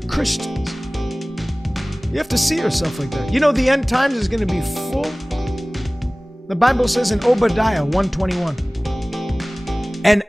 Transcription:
Already playing: E3 A3 C4 F#4 G4
0.02 A#1, closed hi-hat
0.12 A1 E3 A3 C4 G4, kick, closed hi-hat
0.29 closed hi-hat
0.39 E3 A3 C4 G4, closed hi-hat
0.56 C2, kick, closed hi-hat
0.67 snare, clap, closed hi-hat
0.83 A1, closed hi-hat
0.94 A1 E3 A3 C4 G4, closed hi-hat
1.11 closed hi-hat
1.21 closed hi-hat
1.38 A1, snare, closed hi-hat
1.49 kick, closed hi-hat
1.65 G1, kick, closed hi-hat
1.76 G1, snare, clap, closed hi-hat
1.92 closed hi-hat
2.03 A1, kick, closed hi-hat
2.20 closed hi-hat
2.30 A1 E3 B3 D4 G4, kick, closed hi-hat
2.47 closed hi-hat
2.57 E3 B3 D4 G4, closed hi-hat
2.74 G1, kick, closed hi-hat
2.85 snare, clap, closed hi-hat
3.01 A1, closed hi-hat
3.12 A1 E3 B3 D4 G4, closed hi-hat
3.28 kick, closed hi-hat
3.39 closed hi-hat
3.55 G1, snare, closed hi-hat
3.66 closed hi-hat
3.83 A1, kick, closed hi-hat
3.94 snare, clap, closed hi-hat
4.10 closed hi-hat
4.21 G1, kick, closed hi-hat
4.38 A#1, closed hi-hat
4.48 A1 E3 B3 D4 G4, kick, closed hi-hat
4.65 closed hi-hat
4.75 E3 B3 D4 G4, closed hi-hat
4.93 B1, kick, closed hi-hat
5.04 snare, clap, closed hi-hat
5.20 A1, closed hi-hat
5.30 A1 E3 B3 D4 F#4, closed hi-hat
5.38 G4
5.47 kick, closed hi-hat
5.58 closed hi-hat
5.74 A1, snare, closed hi-hat
5.85 kick, closed hi-hat
6.02 G1, kick, closed hi-hat
6.66 A1 E3 A3 C4 G4, kick, closed hi-hat
6.84 closed hi-hat
6.94 E3 A3 C4 G4, closed hi-hat
7.11 G1, kick, closed hi-hat
7.22 snare, clap, closed hi-hat
7.38 A1, closed hi-hat
7.49 A1 E3 A3 C4 G4, closed hi-hat
7.65 kick, closed hi-hat
7.76 closed hi-hat
7.92 G1, snare, closed hi-hat
8.03 closed hi-hat
8.20 A1, kick, closed hi-hat
8.31 snare, clap, closed hi-hat
8.47 closed hi-hat
8.58 G1, kick, closed hi-hat
8.75 A#1, closed hi-hat
8.85 A1 E3 A3 C4 G4, kick, closed hi-hat
9.02 closed hi-hat
9.12 E3 A3 C4 G4, closed hi-hat
9.29 C2, kick, closed hi-hat
9.40 snare, clap, closed hi-hat
9.56 A1, closed hi-hat
9.67 A1 E3 A3 C4 G4, closed hi-hat
9.84 closed hi-hat
9.94 closed hi-hat
10.10 snare, closed hi-hat

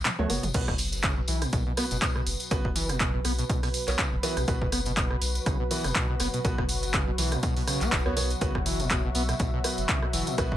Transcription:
0.05 B2, clap, closed hi-hat, mid tom, tambourine
0.19 D2 A3 B3 F#4 C#5, mid tom
0.30 F#1 B3 F#4 C#5, mid tom, open hi-hat, tambourine
0.43 F#1 E3, closed hi-hat, mid tom, tambourine
0.54 B1 B2 F#3 B3 F#4 B4, kick, closed hi-hat, tambourine, crash
0.68 F#1 B2, kick, cross-stick
0.78 open hi-hat, tambourine
0.92 closed hi-hat, tambourine
1.03 C#3, kick, cross-stick, clap, closed hi-hat
1.17 B2
1.28 B1 E3, open hi-hat, tambourine
1.42 B2, cross-stick, closed hi-hat, tambourine
1.53 B1 B2, kick, closed hi-hat, tambourine
1.67 B2
1.77 B3 F#4 B4, cross-stick, open hi-hat, tambourine
1.91 F#1 B2, closed hi-hat, tambourine
2.02 B2, kick, clap, closed hi-hat, tambourine
2.16 B2, cross-stick
2.27 F#1, open hi-hat, tambourine
2.40 closed hi-hat, tambourine
2.51 B1 C#3 B3 F#4 B4, kick, cross-stick, closed hi-hat
2.65 F#1 B2, kick
2.76 E3, open hi-hat, tambourine
2.89 B2, cross-stick, closed hi-hat, tambourine
3.00 B2, kick, clap, closed hi-hat, tambourine
3.14 B2
3.24 B1 B3, cross-stick, open hi-hat, tambourine
3.38 B2, closed hi-hat, tambourine
3.49 B2, kick, closed hi-hat, tambourine
3.63 B2, cross-stick, open hi-hat
3.74 open hi-hat, tambourine
3.88 B1 B3 F#4 C#5, clap, closed hi-hat, tambourine
3.99 C#3, kick, cross-stick, clap, closed hi-hat
4.12 F#1 B2
4.23 E3 B3 F#4 B4, open hi-hat, tambourine
4.37 B1 B2, cross-stick, closed hi-hat, tambourine
4.48 B1 B2 B3 F#4 B4, kick, closed hi-hat, tambourine
4.61 F#1 B2, kick
4.72 B3, cross-stick, open hi-hat, tambourine
4.85 B2, closed hi-hat, tambourine
4.97 B2, kick, clap, closed hi-hat, tambourine
5.10 B2, cross-stick
5.22 B1, open hi-hat, tambourine
5.35 closed hi-hat, tambourine
5.46 B1 C#3, kick, cross-stick, closed hi-hat, tambourine
5.60 B2
5.71 E3 B3 F#4 B4, open hi-hat, tambourine
5.84 F#1 B2, cross-stick, closed hi-hat, tambourine
5.95 B2, kick, clap, closed hi-hat
6.09 B2
6.20 F#1 B3, cross-stick, open hi-hat, tambourine
6.34 B2, closed hi-hat, tambourine
6.44 B1 B2 B3 F#4 B4, kick, closed hi-hat, tambourine
6.58 F#1 B2, kick, cross-stick
6.69 open hi-hat, tambourine
6.83 closed hi-hat, tambourine
6.94 C#3, kick, cross-stick, clap, closed hi-hat
7.07 B2
7.18 B1 E3, open hi-hat, tambourine
7.32 B2, cross-stick, closed hi-hat, tambourine
7.43 B2, kick, closed hi-hat, tambourine
7.57 B2, open hi-hat
7.67 C#3, cross-stick, open hi-hat, tambourine
7.81 B1 B3, clap, closed hi-hat, tambourine
7.92 F#1 B2, kick, clap, closed hi-hat, tambourine
8.06 D2 B3 F#4 C#5, cross-stick
8.17 B1 B3 F#4 C#5, open hi-hat, tambourine
8.30 closed hi-hat, tambourine
8.41 B1 C#3 B3 F#4 B4 E5, kick, closed hi-hat, tambourine
8.55 F#1 B2, kick, cross-stick
8.66 E3, open hi-hat, tambourine
8.80 B2, closed hi-hat, tambourine
8.90 B2, kick, cross-stick, clap, closed hi-hat
9.04 B2
9.15 B1 B3, open hi-hat, tambourine
9.29 B2, cross-stick, closed hi-hat, tambourine
9.39 B1 B2, kick, closed hi-hat, tambourine
9.53 B2
9.64 B3 F#4 B4, cross-stick, open hi-hat, tambourine
9.78 F#1, closed hi-hat, tambourine
9.89 C#3, kick, clap, closed hi-hat, tambourine
10.03 B2, cross-stick
10.13 F#1 E3, open hi-hat, tambourine
10.27 B2, closed hi-hat, tambourine
10.38 B1 B2 B3 F#4 B4, kick, cross-stick, closed hi-hat, tambourine
10.52 F#1 B2, kick

